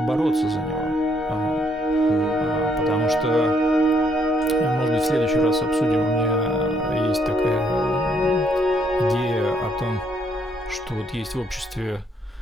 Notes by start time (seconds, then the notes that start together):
Already playing: D#4 A#4 F#5 G#5
0.14 D#5
6.53 F#4
6.67 C#5
6.82 G#5
6.97 A#5